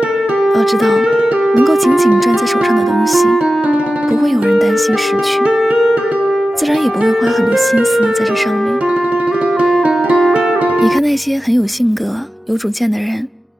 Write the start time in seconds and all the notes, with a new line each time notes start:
0.03 A4
0.29 G4
0.81 A4
0.89 A4
0.96 A4
1.04 A4 A#4
1.12 A4
1.19 A4
1.31 G4
1.58 G4
1.83 F4
1.91 F4
1.99 F4
2.06 F4
2.12 F4
2.20 F4
2.34 G4
2.61 F4
2.80 F4
2.88 D#4
3.13 F4
3.40 D#4
3.64 D4
3.73 D4
3.79 D4
3.86 D4
3.96 D4
4.03 D4
4.11 D4
4.42 A#4
4.70 A4
4.93 G4
5.19 G4
5.45 A4
5.70 A#4
5.97 G4
6.04 A4
6.12 G4
6.68 A4
6.74 G4
7.01 A4
7.27 A#4
7.52 C5
7.77 A#4
8.03 A4
8.21 A4
8.29 G4
8.81 F4
8.89 F4
8.96 F4
9.04 F4
9.12 F4
9.20 F4
9.27 F4
9.32 F4 G4
9.41 F4
9.57 F4
9.83 D#4
10.04 G4
10.09 F4
10.34 A4
10.56 G4
10.60 F4
10.69 F4
10.78 F4
10.86 F4
10.92 F4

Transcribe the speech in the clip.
要知道。能够紧紧攥在手上的东西，不会有人担心失去，自然也不会花很多心思在这上面。你看那些很有性格、有主见的人，